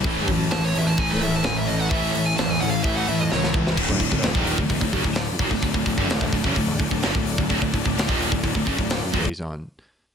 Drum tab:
CC |----------------|----------------|x---------------|----------------|
HH |o-o-o-o-o-o-o-o-|o-o-o-o-o-o-----|--o-o-o-o-o-o-o-|o-o-o-o-o-o-o-o-|
SD |----o-------o---|----o-------oo-o|----o-------o---|----o-------o---|
BD |o-o-----o-------|o-------o-----o-|oooo-o-ooooo--oo|oooo-oooo-oo-o-o|

CC |----------------|
HH |o-o-o-o-o-o-o-o-|
SD |----o-------o---|
BD |oooo-o-ooooo--oo|